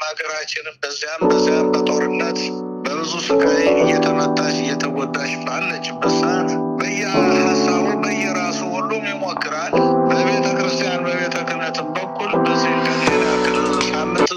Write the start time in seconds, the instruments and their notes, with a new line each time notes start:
1.21 grand piano F#3 B3 D4 A4
3.29 grand piano C#4 A4
3.45 grand piano D4 B4
3.66 grand piano F#4 D5
3.80 grand piano E3 B3 D4 G4
6.04 grand piano E3 B3 D4 G4
7.14 grand piano D3 A3 C#4 F4
7.24 grand piano F#4
7.88 finger snap
9.37 finger snap
9.73 grand piano E3 B3 C4 G4
11.59 reverse cymbal
12.33 grand piano E3 B3 C4 G4
13.07 sub bass B1, grand piano F#3 B3 D4 A4, kick, closed hi-hat, crash
13.44 closed hi-hat
13.55 closed hi-hat
13.66 closed hi-hat
13.73 closed hi-hat
13.81 finger snap, closed hi-hat
14.18 sub bass A1, grand piano F#3 B3 D4 A4, closed hi-hat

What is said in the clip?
ሀገራችንም በዚያም በዚያም በጦርነት በብዙ ስቃይ እየተመታች እየተጎዳች ባለችበት ሰዓት በየሀሳቡ በየራሱ ሁሉም ይሞክራል። በቤተ ክርስቲያን በቤተ ክህነትም በኩል በዚህን ቀን ይሄን ያክል ሳምንት